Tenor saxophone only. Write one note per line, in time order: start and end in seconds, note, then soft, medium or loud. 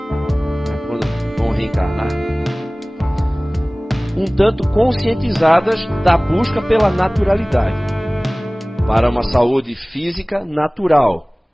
0.00 0.31 C4 medium
0.30 1.01 D4 loud
1.02 1.75 D4 loud
1.74 3.18 F4 loud
5.36 6.09 A3 medium
6.08 6.64 C4 loud
6.62 6.82 D4 loud
6.81 7.18 A#3 loud
7.17 9.39 A3 loud